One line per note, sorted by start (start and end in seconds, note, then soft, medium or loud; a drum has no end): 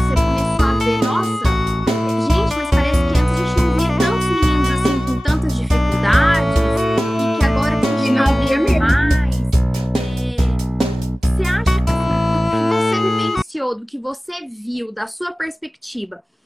0.00 0.14 B1 medium
0.00 0.13 F#4 medium
0.16 0.54 A1 medium
0.16 0.56 E4 loud
0.16 kick medium
0.16 closed hi-hat medium
0.38 closed hi-hat medium
0.59 1.34 A2 medium
0.59 0.79 G#4 loud
0.59 kick loud
0.59 closed hi-hat medium
0.80 1.03 A4 loud
0.80 closed hi-hat medium
1.01 1.44 G#4 medium
1.01 snare loud
1.01 closed hi-hat medium
1.23 snare soft
1.23 closed hi-hat medium
1.45 1.82 A1 medium
1.45 1.81 F#4 medium
1.45 kick loud
1.45 snare soft
1.45 closed hi-hat medium
1.67 closed hi-hat medium
1.81 1.89 F#4 medium
1.87 2.24 A2 medium
1.87 2.29 E4 medium
1.87 snare loud
1.87 closed hi-hat medium
2.09 closed hi-hat medium
2.29 2.48 A1 medium
2.29 2.49 E4 medium
2.29 kick medium
2.29 closed hi-hat medium
2.51 2.71 D4 medium
2.51 closed hi-hat medium
2.72 2.81 E2 medium
2.72 3.16 C#4 medium
2.72 kick loud
2.72 closed hi-hat medium
2.94 3.12 E2 medium
2.94 kick medium
2.94 closed hi-hat medium
3.15 3.52 B1 medium
3.15 3.81 B3 medium
3.15 kick loud
3.15 closed hi-hat medium
3.37 closed hi-hat medium
3.57 4.32 B1 loud
3.57 kick medium
3.57 closed hi-hat medium
3.79 3.91 E4 medium
3.79 closed hi-hat medium
3.89 4.00 D4 medium
3.98 5.42 F#4 medium
3.98 snare medium
3.98 closed hi-hat medium
4.21 closed hi-hat medium
4.43 5.17 B1 medium
4.43 kick loud
4.43 closed hi-hat medium
4.64 snare soft
4.64 closed hi-hat medium
4.85 snare loud
4.85 closed hi-hat medium
5.07 closed hi-hat medium
5.28 5.65 B1 medium
5.28 kick medium
5.28 snare soft
5.28 closed hi-hat medium
5.49 closed hi-hat medium
5.70 5.89 B1 medium
5.70 6.15 D4 medium
5.70 kick medium
5.70 closed hi-hat medium
5.92 6.11 B1 medium
5.92 closed hi-hat medium
6.12 6.50 A1 medium
6.12 9.07 A3 loud
6.12 6.79 C#4 medium
6.12 kick loud
6.12 closed hi-hat medium
6.34 closed hi-hat medium
6.56 7.31 A2 medium
6.56 kick medium
6.56 closed hi-hat medium
6.77 7.01 F#4 medium
6.77 closed hi-hat medium
6.98 7.42 E4 medium
6.98 snare medium
6.98 closed hi-hat medium
7.19 closed hi-hat medium
7.41 7.78 A1 medium
7.41 7.83 D4 medium
7.41 kick loud
7.41 closed hi-hat medium
7.62 closed hi-hat medium
7.83 8.21 A2 medium
7.83 8.23 C#4 medium
7.83 snare loud
7.83 closed hi-hat medium
8.05 snare soft
8.05 closed hi-hat medium
8.26 8.45 A1 medium
8.26 8.86 C#4 medium
8.26 kick medium
8.26 closed hi-hat medium
8.47 closed hi-hat medium
8.67 8.91 E2 medium
8.67 kick loud
8.67 closed hi-hat medium
8.89 9.08 A1 medium
8.89 kick medium
8.89 closed hi-hat medium
9.11 9.48 B1 medium
9.11 kick loud
9.11 closed hi-hat medium
9.32 closed hi-hat medium
9.53 10.29 B1 medium
9.53 kick loud
9.53 closed hi-hat medium
9.74 snare soft
9.74 closed hi-hat medium
9.95 snare loud
9.95 closed hi-hat medium
10.17 closed hi-hat medium
10.38 11.14 B1 medium
10.38 kick medium
10.38 snare soft
10.38 closed hi-hat medium
10.59 closed hi-hat medium
10.80 snare loud
10.80 closed hi-hat medium
11.02 closed hi-hat medium
11.23 11.61 B1 medium
11.23 kick medium
11.23 closed hi-hat medium
11.45 closed hi-hat medium
11.66 11.85 B1 medium
11.66 11.77 F#4 medium
11.66 kick loud
11.66 closed hi-hat medium
11.87 12.06 B1 medium
11.87 12.73 E4 loud
11.87 kick medium
11.87 closed hi-hat medium
12.10 12.47 A1 medium
12.53 13.27 A2 medium
12.72 12.95 A4 medium
12.93 13.37 G#4 medium
13.35 13.42 A1 medium
13.35 13.42 F#4 medium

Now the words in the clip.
Você começou a ver, nossa, é, gente, mas parece que antes a gente não via tantos meninos assim com tantas dificuldades e que agora a gente está vendo mais. É, você acha, assim, do que você vivenciou, do que você viu, da sua perspectiva,